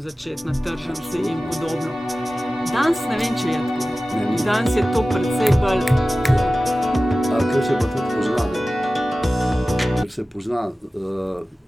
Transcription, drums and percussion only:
0.09 cabasa soft
0.38 cabasa medium
0.54 cabasa soft
0.67 cabasa soft
0.95 cabasa medium
1.11 cabasa soft
1.24 cabasa soft
1.52 cabasa medium
1.68 cabasa soft
1.81 cabasa soft
2.09 cabasa medium
2.26 cabasa soft
2.38 cabasa soft
2.67 cabasa medium
2.83 cabasa soft
2.95 cabasa soft
3.24 cabasa medium
3.40 cabasa soft
3.52 cabasa soft
3.81 cabasa medium
3.97 cabasa soft
4.09 cabasa soft
4.38 cabasa medium
4.54 cabasa soft
4.66 kick loud
4.66 cabasa soft
4.82 frame drum medium
4.95 kick medium
4.95 cabasa medium
5.10 frame drum medium
5.10 cabasa soft
5.24 cabasa soft
5.52 kick loud
5.52 frame drum medium
5.52 cabasa medium
5.68 cabasa soft
5.81 cabasa soft
6.09 cabasa medium
6.25 cabasa soft
6.38 cabasa soft
6.66 cabasa medium
6.82 cabasa soft
6.95 kick loud
6.95 cabasa soft
7.11 frame drum medium
7.24 cabasa medium
7.40 frame drum medium
7.40 cabasa soft
7.52 cabasa soft
7.81 kick medium
7.81 frame drum medium
7.81 cabasa medium
7.97 cabasa soft
8.09 cabasa soft
8.38 kick medium
8.38 cabasa medium
8.54 cabasa soft
9.23 kick loud
9.23 crash medium
9.23 cabasa medium
9.40 cabasa soft
9.52 kick medium
9.68 frame drum medium
9.68 cabasa medium
9.81 clap loud
9.81 cabasa medium
9.97 cabasa soft

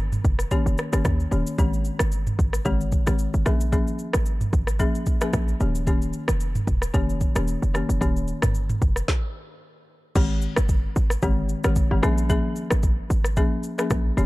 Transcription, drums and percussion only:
0.12 mid tom medium
0.12 shaker soft
0.25 kick medium
0.25 shaker medium
0.39 cross-stick medium
0.39 shaker medium
0.51 kick medium
0.51 shaker medium
0.67 shaker medium
0.78 cross-stick medium
0.78 shaker medium
0.93 cross-stick medium
0.93 shaker medium
1.05 kick medium
1.05 cross-stick medium
1.05 shaker medium
1.20 shaker soft
1.32 shaker medium
1.47 shaker loud
1.59 kick loud
1.59 shaker medium
1.73 shaker medium
1.85 shaker medium
1.99 cross-stick loud
1.99 shaker medium
2.12 shaker medium
2.27 mid tom medium
2.27 shaker soft
2.39 kick medium
2.39 shaker medium
2.53 cross-stick medium
2.53 shaker medium
2.65 kick medium
2.65 shaker medium
2.81 shaker medium
2.92 kick medium
2.92 shaker medium
3.07 cross-stick medium
3.07 shaker medium
3.19 shaker medium
3.34 shaker soft
3.46 cross-stick medium
3.46 shaker medium
3.61 shaker loud
3.72 kick loud
3.72 shaker medium
3.87 shaker medium
3.99 shaker medium
4.13 cross-stick loud
4.13 shaker loud
4.26 shaker medium
4.41 mid tom medium
4.41 shaker soft
4.53 kick medium
4.53 shaker medium
4.67 cross-stick medium
4.67 shaker medium
4.79 kick medium
4.79 shaker medium
4.95 shaker medium
5.06 kick medium
5.06 shaker medium
5.21 cross-stick loud
5.21 shaker loud
5.33 kick medium
5.33 cross-stick medium
5.33 shaker medium
5.48 shaker soft
5.60 shaker medium
5.75 shaker loud
5.87 kick loud
5.87 shaker medium
6.02 shaker medium
6.13 shaker medium
6.28 cross-stick loud
6.28 shaker loud
6.40 shaker medium
6.55 mid tom medium
6.55 shaker soft
6.67 kick medium
6.67 shaker medium
6.82 cross-stick medium
6.82 shaker medium
6.94 kick medium
6.94 shaker medium
7.10 shaker medium
7.21 kick medium
7.21 shaker medium
7.36 cross-stick medium
7.36 shaker loud
7.48 shaker medium
7.63 shaker soft
7.75 cross-stick medium
7.75 shaker medium
7.90 shaker loud
8.01 kick loud
8.01 shaker medium
8.16 shaker medium
8.27 shaker medium
8.42 cross-stick loud
8.42 mid tom medium
8.42 shaker loud
8.55 shaker medium
8.70 mid tom medium
8.70 shaker soft
8.82 kick medium
8.82 shaker medium
8.96 cross-stick medium
8.96 shaker medium
9.08 kick loud
9.08 snare medium
10.16 kick loud
10.16 crash loud
10.16 shaker medium
10.42 shaker medium
10.56 cross-stick loud
10.56 shaker medium
10.69 kick loud
10.69 shaker medium
10.96 shaker medium
11.10 cross-stick medium
11.10 shaker medium
11.22 kick loud
11.22 shaker medium
11.49 shaker medium
11.64 cross-stick loud
11.64 shaker medium
11.76 kick loud
11.76 shaker medium
12.03 cross-stick medium
12.03 shaker medium
12.18 shaker medium
12.30 kick loud
12.30 shaker medium
12.56 shaker medium
12.71 cross-stick loud
12.71 shaker medium
12.83 kick loud
12.83 shaker medium
13.10 shaker medium
13.24 cross-stick medium
13.24 shaker medium
13.37 kick loud
13.37 shaker medium
13.63 shaker medium
13.78 cross-stick loud
13.78 shaker medium
13.90 kick loud
13.90 cross-stick medium
13.90 shaker medium
14.18 shaker medium

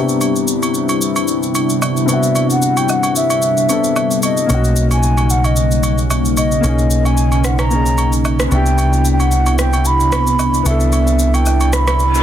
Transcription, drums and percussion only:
0.09 shaker medium
0.21 high agogo medium
0.21 shaker medium
0.36 shaker medium
0.48 shaker medium
0.63 high agogo medium
0.63 shaker soft
0.74 shaker medium
0.89 high agogo medium
0.89 shaker soft
1.02 shaker medium
1.16 high agogo medium
1.16 shaker medium
1.28 shaker medium
1.43 shaker medium
1.55 high agogo medium
1.55 shaker medium
1.70 shaker medium
1.82 high agogo medium
1.82 low woodblock medium
1.82 shaker medium
1.97 shaker medium
2.09 high agogo medium
2.09 shaker medium
2.23 shaker medium
2.35 high agogo medium
2.35 shaker medium
2.50 shaker medium
2.62 shaker medium
2.77 high agogo medium
2.77 shaker soft
2.89 low woodblock medium
2.89 shaker medium
3.03 high agogo medium
3.03 shaker soft
3.16 shaker medium
3.30 high agogo medium
3.30 shaker medium
3.42 shaker medium
3.57 shaker medium
3.69 high agogo medium
3.69 shaker medium
3.84 shaker medium
3.96 high agogo medium
3.96 low woodblock medium
3.96 shaker medium
4.11 shaker medium
4.23 high agogo medium
4.23 shaker medium
4.37 shaker medium
4.50 high agogo medium
4.50 shaker medium
4.64 shaker medium
4.76 shaker medium
4.91 high agogo medium
4.91 shaker soft
5.03 shaker medium
5.17 high agogo medium
5.17 shaker soft
5.30 shaker medium
5.44 high agogo medium
5.44 shaker medium
5.56 shaker medium
5.71 shaker medium
5.83 high agogo medium
5.83 shaker medium
5.98 shaker medium
6.10 high agogo medium
6.10 low woodblock medium
6.10 shaker medium
6.25 shaker medium
6.37 high agogo medium
6.37 shaker medium
6.52 shaker medium
6.64 high agogo medium
6.64 shaker medium
6.79 shaker medium
6.91 shaker medium
7.05 high agogo medium
7.05 shaker soft
7.17 shaker medium
7.32 high agogo medium
7.32 shaker soft
7.44 cross-stick medium
7.44 shaker medium
7.59 cross-stick medium
7.59 high agogo medium
7.59 shaker medium
7.71 shaker medium
7.86 shaker medium
7.98 high agogo medium
7.98 shaker medium
8.13 shaker medium
8.25 high agogo medium
8.25 low woodblock medium
8.25 shaker medium
8.40 cross-stick loud
8.40 shaker medium
8.51 high agogo medium
8.51 shaker medium
8.66 shaker medium
8.78 high agogo medium
8.78 shaker medium
8.93 shaker medium
9.05 shaker medium
9.20 high agogo medium
9.20 shaker soft
9.32 shaker medium
9.46 high agogo medium
9.46 shaker soft
9.59 cross-stick medium
9.59 shaker medium
9.73 high agogo medium
9.73 shaker medium
9.85 shaker medium
10.00 shaker medium
10.12 cross-stick medium
10.12 high agogo medium
10.12 shaker medium
10.27 shaker medium
10.39 high agogo medium
10.39 low woodblock medium
10.39 shaker medium
10.54 shaker medium
10.66 high agogo medium
10.66 shaker medium
10.80 shaker medium
10.92 high agogo medium
10.92 shaker medium
11.07 shaker medium
11.19 shaker medium
11.34 high agogo medium
11.34 shaker medium
11.46 low woodblock medium
11.46 shaker medium
11.61 high agogo medium
11.61 shaker soft
11.73 cross-stick medium
11.73 shaker medium
11.87 cross-stick loud
11.87 high agogo medium
11.87 shaker medium
11.99 shaker medium
12.15 shaker medium

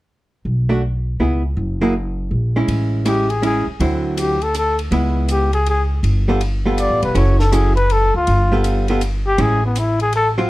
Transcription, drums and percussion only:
2.68 ride medium
3.06 hi-hat pedal soft
3.06 ride medium
3.30 ride soft
3.43 ride soft
3.80 ride soft
4.17 hi-hat pedal soft
4.17 ride medium
4.42 ride soft
4.54 hi-hat pedal medium
4.54 ride medium
4.79 ride soft
4.92 ride soft
5.28 hi-hat pedal medium
5.28 ride medium
5.53 ride soft
5.66 ride medium
6.04 ride medium
6.41 ride medium
6.78 hi-hat pedal soft
6.78 ride medium
7.03 ride soft
7.15 ride medium
7.40 snare soft
7.52 hi-hat pedal medium
7.52 ride medium
7.77 ride soft
7.90 ride medium
8.27 ride medium
8.64 hi-hat pedal medium
8.64 ride medium
8.88 ride soft
9.01 hi-hat pedal soft
9.01 ride medium
9.38 ride medium
9.76 hi-hat pedal medium
9.76 ride medium
10.00 ride soft
10.13 ride medium

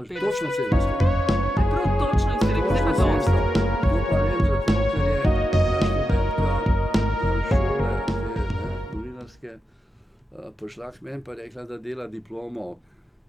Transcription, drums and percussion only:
0.72 kick loud
1.00 mid tom loud
1.29 snare loud
1.57 kick medium
2.13 kick medium
2.41 snare loud
2.98 kick loud
3.27 mid tom loud
3.55 snare loud
3.83 kick loud
4.40 kick medium
4.68 snare loud
5.25 kick loud
5.53 mid tom loud
5.82 snare loud
6.10 kick medium
6.66 kick medium
6.94 snare loud
7.51 kick loud
8.08 snare loud
8.36 kick loud
8.50 mid tom medium
8.93 kick medium
9.21 snare loud
9.49 kick medium

